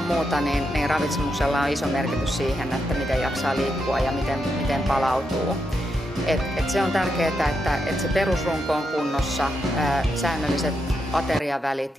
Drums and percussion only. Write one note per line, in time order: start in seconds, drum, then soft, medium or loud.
0.10 snare loud
0.10 closed hi-hat medium
0.32 closed hi-hat soft
0.54 kick loud
0.54 closed hi-hat medium
0.76 kick medium
0.76 closed hi-hat soft
0.98 snare loud
0.98 closed hi-hat medium
1.19 kick medium
1.19 closed hi-hat medium
1.41 kick loud
1.41 closed hi-hat medium
1.62 closed hi-hat medium
1.83 snare loud
1.83 closed hi-hat medium
2.07 snare soft
2.16 floor tom medium
2.27 kick loud
2.27 closed hi-hat medium
2.27 crash medium
2.49 kick medium
2.49 closed hi-hat medium
2.70 snare medium
2.70 closed hi-hat medium
2.92 kick medium
2.92 closed hi-hat soft
3.13 kick loud
3.13 closed hi-hat medium
3.35 closed hi-hat medium
3.56 snare loud
3.56 closed hi-hat medium
3.78 closed hi-hat medium
4.00 kick medium
4.00 closed hi-hat medium
4.21 kick medium
4.21 closed hi-hat medium
4.43 snare medium
4.43 closed hi-hat medium
4.65 kick medium
4.65 closed hi-hat medium
4.86 kick loud
4.86 closed hi-hat medium
5.08 closed hi-hat medium
5.29 snare loud
5.29 closed hi-hat medium
5.51 closed hi-hat medium
5.72 kick medium
5.72 closed hi-hat medium
5.94 kick medium
5.94 closed hi-hat medium
6.15 snare loud
6.15 closed hi-hat medium
6.37 kick medium
6.37 closed hi-hat medium
6.59 kick loud
6.59 closed hi-hat medium
6.81 closed hi-hat medium
7.02 snare loud
7.02 closed hi-hat medium
7.24 closed hi-hat soft
7.45 kick loud
7.45 closed hi-hat medium
7.67 kick medium
7.67 closed hi-hat medium
7.89 snare medium
7.89 closed hi-hat medium
8.10 kick medium
8.10 closed hi-hat medium
8.32 kick loud
8.32 closed hi-hat medium
8.54 closed hi-hat medium
9.19 kick loud
9.19 crash loud
9.41 open hi-hat medium
9.62 snare loud
9.62 open hi-hat medium
9.83 open hi-hat medium
10.04 kick loud
10.04 open hi-hat medium
10.26 snare soft
10.26 open hi-hat medium
10.47 snare loud
10.47 open hi-hat medium
10.69 open hi-hat medium
10.90 kick loud
10.90 open hi-hat medium
11.12 open hi-hat medium
11.33 snare loud
11.33 open hi-hat medium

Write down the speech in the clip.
muuta niin, niin ravitsemuksella on iso merkitys siihen, että miten jaksaa liikkua ja miten, miten palautuu. Et, et se on tärkeää, että, että se perusrunko on kunnossa, ää, säännölliset ateriavälit